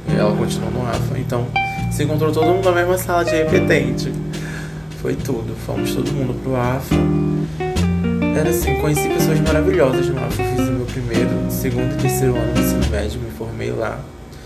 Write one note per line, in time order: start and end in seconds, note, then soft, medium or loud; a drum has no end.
0.00 0.10 B3 soft
0.00 0.12 D#4 soft
0.08 0.89 D#2 medium
0.08 3.46 D#3 soft
0.08 brush sweep soft
0.08 snare soft
0.13 3.49 G3 soft
0.19 3.53 F4 soft
0.93 1.75 A#2 medium
0.93 snare soft
0.93 hi-hat pedal soft
1.56 2.34 G5 medium
1.78 3.44 A#1 medium
1.78 brush sweep soft
1.78 snare soft
2.42 3.20 F5 medium
2.63 snare soft
2.63 hi-hat pedal soft
3.27 3.52 D#5 medium
3.47 5.14 G1 medium
3.47 6.90 D#3 soft
3.47 5.75 G3 soft
3.47 brush sweep soft
3.47 snare soft
3.54 5.76 D4 soft
3.54 5.77 F4 soft
3.54 6.03 D5 medium
4.33 snare soft
4.33 hi-hat pedal soft
4.91 snare soft
5.18 6.59 A#1 medium
5.18 brush sweep soft
5.18 snare soft
5.76 6.90 G3 soft
5.76 6.90 D4 soft
5.76 6.91 F4 soft
6.05 snare soft
6.05 hi-hat pedal soft
6.63 6.89 E2 soft
6.63 snare soft
6.91 7.73 D#2 medium
6.91 7.43 D#3 medium
6.91 7.43 G3 medium
6.91 7.43 D4 medium
6.91 7.43 F4 medium
6.91 brush sweep soft
6.91 snare soft
7.60 7.74 F#4 medium
7.75 8.58 F2 medium
7.75 snare soft
7.75 hi-hat pedal soft
7.83 8.07 G4 medium
8.04 8.32 A#3 soft
8.22 8.41 D4 medium
8.45 8.59 F4 medium
8.61 9.14 D2 medium
8.61 brush sweep soft
8.61 snare soft
8.67 8.81 G4 medium
8.81 8.89 G#4 medium
8.97 9.21 G4 medium
9.10 9.20 F4 medium
9.18 9.43 D#3 medium
9.18 9.43 G3 medium
9.18 9.43 D4 medium
9.18 9.33 F4 medium
9.18 muted upright bass stroke soft
9.33 9.45 D#4 medium
9.46 10.28 D#2 medium
9.46 snare soft
9.46 hi-hat pedal medium
9.52 9.73 D4 medium
9.73 10.01 D#4 medium
9.93 10.11 F4 medium
10.17 10.30 G4 medium
10.30 11.12 G#1 medium
10.30 brush sweep soft
10.30 snare soft
10.39 10.62 F#4 medium
10.59 10.76 C4 medium
10.88 snare soft
11.14 11.96 A#1 medium
11.14 11.66 F#3 soft
11.14 11.66 C4 soft
11.14 11.67 D#4 medium
11.14 snare soft
11.14 hi-hat pedal soft
11.70 snare soft
11.78 12.02 D#4 medium
11.98 12.80 C2 medium
11.98 brush sweep medium
11.98 snare soft
12.05 12.29 F#4 medium
12.35 12.56 D#4 medium
12.55 12.81 F#3 medium
12.55 12.80 C4 medium
12.55 12.81 D#4 medium
12.55 snare soft
12.81 13.64 D2 medium
12.81 snare medium
12.81 hi-hat pedal soft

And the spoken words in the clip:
Ela continuou no AFA. Então, se encontrou todo mundo na mesma sala de repetente. Foi tudo. Fomos todo mundo pro AFA. Era assim, conheci pessoas maravilhosas no AFA. Fiz o meu primeiro, segundo e terceiro ano de ensino médio. Me formei lá,